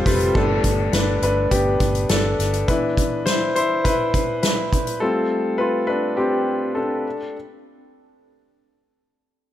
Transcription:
0.00 0.37 C3 medium
0.00 0.06 G3 medium
0.00 0.06 C4 medium
0.00 0.06 F4 medium
0.00 0.35 A4 medium
0.00 0.38 C5 medium
0.06 0.30 F1 medium
0.06 0.33 G3 medium
0.06 0.33 C4 medium
0.06 0.33 F4 medium
0.06 0.33 B4 medium
0.06 kick medium
0.06 snare soft
0.06 open hi-hat medium
0.20 closed hi-hat soft
0.35 0.59 G1 medium
0.35 2.64 G3 soft
0.35 2.64 A3 soft
0.35 1.51 B3 medium
0.35 0.90 D4 medium
0.35 0.95 A4 medium
0.35 kick loud
0.35 crash medium
0.64 0.88 G1 medium
0.64 kick medium
0.64 closed hi-hat medium
0.93 1.17 G1 medium
0.93 1.21 D4 medium
0.93 1.22 B4 medium
0.93 snare medium
0.93 closed hi-hat medium
1.22 1.46 G1 medium
1.22 1.31 D4 medium
1.22 1.30 B4 medium
1.22 closed hi-hat medium
1.51 1.75 G1 medium
1.51 2.06 B3 medium
1.51 2.11 G4 medium
1.51 kick medium
1.51 closed hi-hat medium
1.80 2.04 G1 medium
1.80 kick medium
1.80 closed hi-hat medium
1.95 closed hi-hat soft
2.09 2.34 G1 medium
2.09 2.51 D4 medium
2.09 2.50 A4 medium
2.09 snare loud
2.09 closed hi-hat medium
2.39 2.63 G1 medium
2.39 snare soft
2.39 closed hi-hat medium
2.54 closed hi-hat soft
2.68 3.52 E3 soft
2.68 3.52 B3 soft
2.68 3.52 D4 medium
2.68 3.23 E4 medium
2.68 3.28 B4 medium
2.68 kick medium
2.68 closed hi-hat medium
2.97 kick medium
2.97 closed hi-hat medium
3.26 3.54 E4 medium
3.26 3.54 C5 medium
3.26 snare medium
3.26 closed hi-hat medium
3.56 3.84 E4 medium
3.56 3.86 C5 medium
3.56 closed hi-hat medium
3.84 4.40 E4 medium
3.84 4.41 B4 medium
3.84 kick medium
3.84 closed hi-hat medium
4.14 kick medium
4.14 closed hi-hat medium
4.43 4.85 E4 medium
4.43 4.84 B4 medium
4.43 snare medium
4.43 closed hi-hat medium
4.73 kick medium
4.73 closed hi-hat medium
4.87 closed hi-hat soft
5.00 5.85 G3 soft
5.00 5.85 A3 soft
5.00 5.56 C4 medium
5.00 5.59 F4 soft
5.00 5.55 A4 medium
5.58 5.87 F4 medium
5.58 5.85 B4 medium
5.87 6.16 D4 medium
5.87 6.18 B4 medium
6.17 6.73 C4 medium
6.17 6.77 G4 medium
6.75 7.17 D4 soft
6.75 7.16 A4 medium

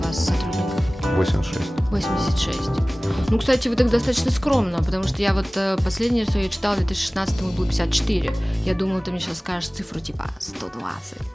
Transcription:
0.00 0.23 G3 medium
0.00 0.23 C4 medium
0.00 0.23 E4 medium
0.00 0.24 A4 medium
0.00 muted clean electric guitar stroke soft
0.00 open hi-hat medium
0.00 shaker loud
0.17 0.24 E2 medium
0.17 shaker soft
0.27 0.39 G1 soft
0.27 0.98 G3 medium
0.27 0.98 D4 medium
0.27 0.66 F#4 medium
0.27 0.67 G4 medium
0.27 0.99 B4 medium
0.27 0.67 B4 medium
0.27 0.98 F#5 medium
0.27 kick loud
0.27 high conga medium
0.27 shaker medium
0.42 0.49 G1 medium
0.53 0.61 G2 loud
0.53 open hi-hat loud
0.53 shaker medium
0.67 high conga medium
0.67 shaker soft
0.78 kick loud
0.78 shaker soft
1.02 1.11 C2 medium
1.02 1.98 E3 medium
1.02 1.98 C4 medium
1.02 1.23 D4 medium
1.02 1.99 D4 medium
1.02 1.24 E4 medium
1.02 1.99 B4 medium
1.02 1.24 B4 medium
1.02 open hi-hat medium
1.02 shaker medium
1.16 high conga medium
1.16 shaker soft
1.28 1.36 C2 loud
1.28 kick loud
1.28 shaker medium
1.52 open hi-hat loud
1.52 high conga medium
1.52 shaker medium
1.67 shaker soft
1.78 kick loud
1.78 shaker medium
1.92 2.02 D2 medium
1.92 high conga medium
1.92 shaker soft
2.02 2.14 A1 soft
2.02 3.23 E3 medium
2.02 3.23 C4 medium
2.02 3.24 D4 medium
2.02 3.24 G4 loud
2.02 open hi-hat medium
2.02 shaker medium
2.16 2.23 A1 medium
2.16 shaker soft
2.27 kick loud
2.27 high conga medium
2.27 shaker soft
2.42 2.48 D2 loud
2.53 open hi-hat loud
2.53 shaker loud
2.67 2.74 C2 medium
2.67 high conga medium
2.67 shaker soft
2.78 kick loud
3.02 3.11 G2 medium
3.02 open hi-hat medium
3.02 shaker medium
3.17 3.24 D1 loud
3.17 high conga medium
3.17 shaker soft
3.28 3.36 A1 loud
3.28 kick loud
3.53 open hi-hat loud
3.78 kick loud
3.92 4.06 D2 medium
4.03 open hi-hat medium
4.17 4.24 E2 medium
4.28 4.39 G1 soft
4.28 kick loud
4.42 4.49 G1 medium
4.53 4.61 G2 medium
4.53 open hi-hat loud
4.78 kick loud
5.03 5.11 C2 medium
5.03 open hi-hat medium
5.28 kick loud
5.53 open hi-hat loud
5.78 kick loud
6.03 open hi-hat medium
6.28 kick loud
6.53 open hi-hat loud
6.78 kick loud
7.03 open hi-hat medium
7.28 8.74 A1 medium
7.28 kick loud
7.28 crash medium
8.28 cross-stick medium

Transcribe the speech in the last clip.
вас сотрудников? 86. 86. Ну, кстати, вы так достаточно скромно, потому что я вот э, последнее, что я читала в 2016 их было 54. Я думала, ты мне сейчас скажешь цифру типа 120.